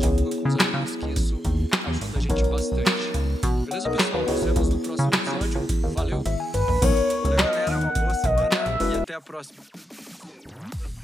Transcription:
<<
  \new Staff \with { instrumentName = "Analog synth lead" } { \time 4/4 \key b \major \tempo 4 = 106 r1 | r1 | r2. r8 b'8 | cis''4 dis''8 fis''4 dis''8 e''4 | }
  \new Staff \with { instrumentName = "Tine electric piano" } { \time 4/4 \key b \major << { r1 | r2 r8 <cis'' fis''>16 <ais' dis''>16 <gis' cis''>16 <fis' b'>8 r16 | r2. e''16 gis''8. | r1 | } \\ { <b e' gis' cis''>2.~ <b e' gis' cis''>8 r8 | <b dis' ais' cis''>2.~ <b dis' ais' cis''>8 <b e' gis' cis''>8~ | <b e' gis' cis''>2.~ <b e' gis' cis''>8 r8 | <b dis' ais' cis''>2.~ <b dis' ais' cis''>8 <gis e' fis' b'>8 | } >> }
  \new Staff \with { instrumentName = "Analog synth bass" } { \clef bass \time 4/4 \key b \major cis,8 r16 cis16 r16 cis16 r16 cis,8 r16 dis,8 r16 e,16 gis,,16 ais,,16 | b,,8. b,,16 r8 cis,8 b,8 r16 b,,16 r16 dis,16 cis,16 b,,16 | cis,8 r16 cis16 r16 cis16 r16 cis,16 r16 dis,16 e,16 cis,16 gis,,16 r16 gis,,16 ais,,16 | b,,16 r8 cis,8 r16 dis,8 r8 b,,8 r16 ais,,16 fis,,16 e,,16 | }
  \new DrumStaff \with { instrumentName = "Drums" } \drummode { \time 4/4 <hh bd>16 hh16 hh8 <hc hh sn>8 hh8 <hh bd>8 <hh bd>8 <hc hh sn>8 hho16 bd16 | <hh bd>16 hh16 hh8 <hc hh sn>8 hh8 <hh bd>8 hh8 <hc hh sn>8 hho16 bd16 | <hh bd>16 hh16 hh8 <hc hh sn>8 <hho bd>8 <hh bd>8 <hh bd>8 <hh tommh>8 <hh toml>16 tomfh16 | <cymc hh bd>16 hh16 hh16 hh16 <hc hh sn>16 hh16 hho16 hh16 <hh bd>16 hh16 <hh bd>16 hh16 <hc hh sn>16 hh16 hho16 hh16 | }
>>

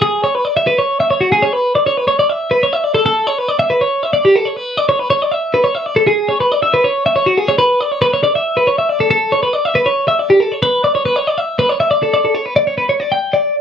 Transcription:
\new Staff \with { instrumentName = "Clean electric guitar" } { \time 7/8 \key a \mixolydian \tempo 4 = 139 gis'8 cis''16 b'16 d''16 e''16 b'16 cis''8 e''16 cis''16 fis'16 gis'16 cis''16 | b'8 d''16 cis''16 b'16 cis''16 d''16 e''8 b'16 cis''16 e''16 d''16 a'16 | a'8 cis''16 b'16 d''16 e''16 b'16 cis''8 e''16 d''16 g'16 a'16 cis''16 | b'8 d''16 cis''16 b'16 cis''16 d''16 e''8 b'16 cis''16 e''16 d''16 a'16 |
gis'8 cis''16 b'16 d''16 e''16 b'16 cis''8 e''16 cis''16 fis'16 gis'16 cis''16 | b'8 d''16 cis''16 b'16 cis''16 d''16 e''8 b'16 cis''16 e''16 d''16 a'16 | a'8 cis''16 b'16 d''16 e''16 b'16 cis''8 e''16 d''16 g'16 a'16 cis''16 | b'8 d''16 cis''16 b'16 cis''16 d''16 e''8 b'16 cis''16 e''16 d''16 a'16 |
d''16 a'16 cis''16 b'16 d''16 cis''16 b'16 cis''16 d''16 g''8 d''8 r16 | }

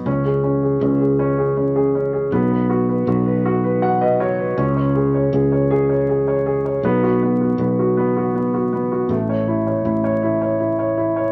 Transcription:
<<
  \new Staff \with { instrumentName = "Upright piano" } { \time 6/8 \key cis \minor \tempo 4. = 53 << { r2. | r2 fis''16 dis''16 cis''8 | r2. | r2. |
r2. | } \\ { cis'16 gis'16 cis'16 gis'16 cis'16 gis'16 cis'16 gis'16 cis'16 gis'16 cis'16 gis'16 | b16 b'16 fis'16 b'16 fis'16 b'16 fis'16 b'16 fis'16 b'16 fis'16 b'16 | cis'16 cis''16 gis'16 cis''16 gis'16 cis''16 gis'16 cis''16 gis'16 cis''16 gis'16 cis''16 | b16 fis'16 b16 fis'16 b16 fis'16 b16 fis'16 b16 fis'16 b16 fis'16 |
a16 cis''16 e'16 cis''16 e'16 cis''16 e'16 cis''16 e'16 cis''16 e'16 cis''16 | } >> }
  \new Staff \with { instrumentName = "Fretless electric bass" } { \clef bass \time 6/8 \key cis \minor cis,4 cis,2 | b,,4 b,,2 | cis,4 cis,2 | b,,4 b,,2 |
a,,4 a,,2 | }
>>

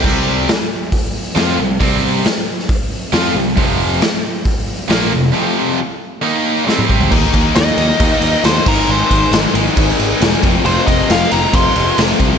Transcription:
<<
  \new Staff \with { instrumentName = "Lead electric guitar" } { \time 4/4 \key c \minor \tempo 4 = 136 r1 | r1 | r1 | r1 |
r4 ees''2 c''8 bes'8 | c''4 r2. | c''8 ees''8 f''8 bes''8 c'''4 r4 | }
  \new Staff \with { instrumentName = "Distorted electric guitar" } { \clef bass \time 4/4 \key c \minor <c g c'>4 r2 <f c' f'>8 <c g>8 | <c g c'>4 r2 <f c' f'>8 <c g>8 | <f, c f>4 r2 <bes, f bes>8 <f, c>8 | <f, c f>4 r4 <ees bes ees'>4 <c g c'>4 |
r1 | r1 | r1 | }
  \new Staff \with { instrumentName = "Distorted electric guitar" } { \clef bass \time 4/4 \key c \minor <c g c'>4 r2 <f c' f'>8 <c g>8 | <c g c'>4 r2 <f c' f'>8 <c g>8 | <f, c f>4 r2 <bes, f bes>8 <f, c>8 | <f, c f>4 r4 <ees bes ees'>4 <c g c'>4 |
<ees bes ees'>2 <ees bes ees'>4. <aes, ees aes>8~ | <aes, ees aes>4. <aes, ees aes>2 <f, c f>8~ | <f, c f>4. <f, c f>2 <f, c f>8 | }
  \new Staff \with { instrumentName = "Distorted electric guitar" } { \clef bass \time 4/4 \key c \minor <c g c'>4 r2 <f c' f'>8 <c g>8 | <c g c'>4 r2 <f c' f'>8 <c g>8 | <f, c f>4 r2 <bes, f bes>8 <f, c>8 | <f, c f>4 r4 <ees bes ees'>4 <c g c'>4 |
<ees bes ees'>8 <ees bes ees'>8 <ees bes ees'>8 <ees bes ees'>8 <ees bes ees'>8 <ees bes ees'>8 <ees bes ees'>8 <aes, ees aes>8 | <aes, ees aes>8 <aes, ees aes>8 <aes, ees aes>8 <aes, ees aes>8 <aes, ees aes>8 <aes, ees aes>8 <aes, ees aes>8 <f, c f>8 | <f, c f>8 <f, c f>8 <f, c f>8 <f, c f>8 <f, c f>8 <f, c f>8 <f, c f>8 <f, c f>8 | }
  \new Staff \with { instrumentName = "Picked electric bass" } { \clef bass \time 4/4 \key c \minor c,4 r2 f,8 c,8 | c,4 r2 f,8 c,8 | f,,4 r2 bes,,8 f,,8 | r1 |
ees,8 ees,8 ees,8 ees,8 ees,8 ees,8 ees,8 aes,,8 | aes,,8 aes,,8 aes,,8 aes,,8 aes,,8 aes,,8 e,,8 f,,8 | f,,8 f,,8 f,,8 f,,8 f,,8 f,,8 f,,8 c,8 | }
  \new DrumStaff \with { instrumentName = "Drums" } \drummode { \time 4/4 <cymc bd>4 <hho sn>4 <hho bd>4 <hho sn>4 | <hho bd>4 <hho sn>8. sn16 <hho bd>4 <hho sn>4 | <hho bd>4 <hho sn>4 <hho bd>4 <hho sn>4 | r4 r4 r4 sn16 toml16 bd16 tomfh16 |
<cymc bd>8 <bd cymr>8 <cymr sn>8 cymr8 <bd cymr>8 cymr8 <cymr sn>8 <cymc bd>8 | r8 <bd cymr>8 <cymr sn>8 cymr8 <bd cymr>8 cymr8 <cymr sn>8 <bd cymr>8 | cymr8 <bd cymr>8 <cymr sn>8 cymr8 <bd cymr>8 cymr8 <cymr sn>8 <bd cymr>8 | }
>>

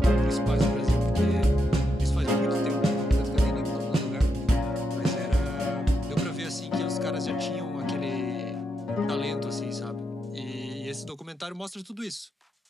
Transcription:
<<
  \new Staff \with { instrumentName = "Synth keys" } { \time 4/4 \key bes \minor \tempo 4 = 108 <des' f' aes' c''>1 | <c' des' f' aes' c''>1 | r1 | r1 |
r1 | }
  \new Staff \with { instrumentName = "Nylon-string guitar" } { \time 4/4 \key bes \minor <bes, aes des' f'>4 <bes, aes des' f'>4 <bes, aes des' f'>2 | <bes, aes des' f'>4 <bes, aes des' f'>4 <bes, aes des' f'>2 | <bes, ges des' f'>4 <bes, ges des' f'>4 <bes, ges des' f'>2 | <bes, ges des' f'>4 <bes, ges des' f'>4 <bes, ges des' f'>2 |
<bes, aes des' f'>1 | }
  \new Staff \with { instrumentName = "Fingered electric bass" } { \clef bass \time 4/4 \key bes \minor bes,,8 r16 bes,,8 r16 bes,,8 f,8 des,8 c,8 des,8 | r1 | r1 | r1 |
r1 | }
  \new DrumStaff \with { instrumentName = "Drums" } \drummode { \time 4/4 <hh bd>16 hh16 hh16 hh16 sn8 <hh bd>16 hh16 hh16 hh16 <hh bd>16 hh16 sn8 hh16 hh16 | hh8 hh16 hh16 sn16 <hh sn>16 <hh bd>16 hh16 <hh bd>8 hh16 hh16 sn8 <hh bd>16 hh16 | <hh bd>16 hh16 hh16 hh16 sn16 <hh sn>16 <hh bd>16 hh16 hh8 <hh bd>16 hh16 sn8 hh16 hh16 | r4 r4 r4 r4 |
r4 r4 r4 r4 | }
>>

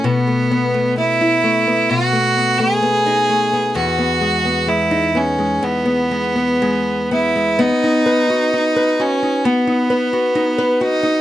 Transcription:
<<
  \new Staff \with { instrumentName = "Fiddle" } { \time 4/4 \key b \mixolydian \tempo 4 = 65 b4 e'4 fis'8. gis'4~ gis'16 | fis'4 e'8 cis'8 b4. e'8 | dis'4. cis'8 b4. dis'8 | }
  \new Staff \with { instrumentName = "Nylon-string guitar" } { \time 4/4 \key b \mixolydian b,16 a16 b16 a16 b16 e'16 a16 b16 b,16 a16 b16 a16 b16 dis'16 a16 b16 | e,16 b16 gis16 b16 gis16 dis'16 b16 gis16 e,16 b16 gis16 b16 gis8 b16 gis16 | b16 dis'16 b'16 fis'16 dis'16 b'16 fis'16 dis'16 b16 dis'16 b'16 fis'16 dis'16 b'16 fis'16 dis'16 | }
>>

